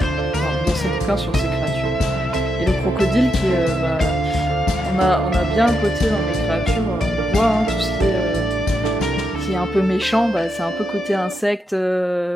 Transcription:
Already playing: string section D3 F3 C4 F4, grand piano D3 D4 F4 A4 C5
0.00 fretless electric bass D2, lead electric guitar C5, kick, closed hi-hat
0.17 grand piano D4 F4 A4 D5
0.34 fretless electric bass D2, lead electric guitar C5, closed hi-hat, tambourine
0.67 fretless electric bass D2, kick, snare, closed hi-hat, tambourine
0.81 grand piano D4 F4 A4 C5, lead electric guitar A#4
1.00 fretless electric bass A#1, closed hi-hat, floor tom, tambourine
1.34 fretless electric bass C2, string section C3 E4 A4, grand piano C3 C4 E4 A4 C5, lead electric guitar E5, kick, closed hi-hat, tambourine
1.67 fretless electric bass C2, closed hi-hat, floor tom
1.84 grand piano C4 E4 A4 C5
2.00 fretless electric bass C2, kick, snare, closed hi-hat, tambourine
2.33 fretless electric bass C2, grand piano C4 E4 A4 C5, lead electric guitar E5, closed hi-hat, tambourine
2.67 fretless electric bass C2, lead electric guitar D5, kick, closed hi-hat
2.83 grand piano C4 E4 A4 C5
3.00 fretless electric bass C2, lead electric guitar E5, closed hi-hat, tambourine
3.33 fretless electric bass C2, kick, snare, closed hi-hat, tambourine
3.50 grand piano C4 E4 A4 C5
3.66 fretless electric bass C2, closed hi-hat, floor tom, tambourine
4.00 fretless electric bass D2, string section D3 F3 F4, grand piano D3 D4 F4 A4 C5, lead electric guitar F5, kick, closed hi-hat, tambourine
4.33 fretless electric bass D2, closed hi-hat, floor tom
4.49 grand piano D4 F4 A4 C5
4.67 fretless electric bass D2, kick, snare, closed hi-hat, tambourine
4.84 closed hi-hat
5.00 fretless electric bass D2, grand piano D4 F4 A4 C5, closed hi-hat, tambourine
5.32 fretless electric bass D2, lead electric guitar E5, kick, closed hi-hat
5.50 grand piano D4 F4 A4 C5
5.67 fretless electric bass D2, lead electric guitar D5, closed hi-hat, tambourine
5.84 closed hi-hat
6.00 fretless electric bass D2, kick, snare, closed hi-hat, tambourine
6.16 grand piano D4 F4 A4 C5
6.34 fretless electric bass A1, closed hi-hat, floor tom, tambourine
6.66 fretless electric bass A#1, grand piano A#2 D4 F4 A4 A#4, string section A#3 D4, lead electric guitar F5, kick, closed hi-hat, tambourine
7.01 fretless electric bass A#1, lead electric guitar D5, closed hi-hat, floor tom, tambourine
7.17 grand piano D4 F4 A4 A#4
7.34 fretless electric bass A#1, lead electric guitar F5, kick, snare, closed hi-hat, tambourine
7.51 snare
7.66 fretless electric bass A#1, grand piano D4 F4 A4 A#4, lead electric guitar E5, closed hi-hat, tambourine
8.00 fretless electric bass A1, grand piano A2 D4 E4 G4 A4, string section G3, lead electric guitar D5, kick, closed hi-hat
8.17 grand piano D4 E4 G4 A4
8.34 fretless electric bass A1, closed hi-hat, tambourine
8.50 closed hi-hat
8.67 fretless electric bass A1, kick, snare, tambourine
8.83 grand piano D4 E4 G4 A4, snare
9.00 fretless electric bass C2, lead electric guitar A#4, snare, tambourine
9.17 snare
9.33 fretless electric bass D2, grand piano D3 C4 D4 F4 A4, lead electric guitar A4
10.02 lead electric guitar C5
10.37 lead electric guitar D5
10.67 grand piano C4 D4 F4 C5

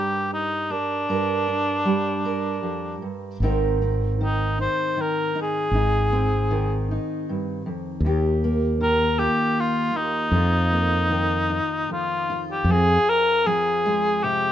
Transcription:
Already playing: steel-string acoustic guitar G2 G3 D4 A#4, cor anglais G4
0.33 cor anglais D#4
0.70 cor anglais D4, steel-string acoustic guitar A#4
1.09 steel-string acoustic guitar G2 A#4
1.48 steel-string acoustic guitar D4
1.85 steel-string acoustic guitar G3
2.25 steel-string acoustic guitar A#4
2.63 steel-string acoustic guitar F2
3.02 steel-string acoustic guitar G2
3.40 fretless electric bass G#1, steel-string acoustic guitar G#2 D#3 C4 D#4
3.44 steel-string acoustic guitar A#4
3.82 steel-string acoustic guitar C4
4.21 steel-string acoustic guitar D#3, cor anglais D#4
4.59 steel-string acoustic guitar D#4, cor anglais C5
4.97 steel-string acoustic guitar D#3
5.01 cor anglais A#4
5.35 steel-string acoustic guitar D#4
5.42 cor anglais G#4
5.71 fretless electric bass G#1, steel-string acoustic guitar G#2 D#4
6.13 steel-string acoustic guitar C4
6.51 steel-string acoustic guitar D#3
6.91 steel-string acoustic guitar D#4
7.29 steel-string acoustic guitar G2
7.66 steel-string acoustic guitar F2
8.00 fretless electric bass D#2
8.05 steel-string acoustic guitar D#2 G4
8.44 steel-string acoustic guitar A#3
8.80 steel-string acoustic guitar D#3, cor anglais A#4
9.19 steel-string acoustic guitar F4, cor anglais G4
9.60 cor anglais F4
9.95 steel-string acoustic guitar D#2, cor anglais D#4
10.31 fretless electric bass F2, steel-string acoustic guitar F2 F4
10.72 steel-string acoustic guitar A#3
11.10 steel-string acoustic guitar D#3
11.50 steel-string acoustic guitar D#4
11.89 steel-string acoustic guitar F2, cor anglais F4
12.30 steel-string acoustic guitar F4
12.51 cor anglais G4
12.64 fretless electric bass F2, steel-string acoustic guitar F2
12.69 steel-string acoustic guitar C4, cor anglais G#4
13.09 cor anglais A#4
13.46 steel-string acoustic guitar F3 C4, cor anglais G#4
13.86 steel-string acoustic guitar G#3
14.23 steel-string acoustic guitar C3, cor anglais G4

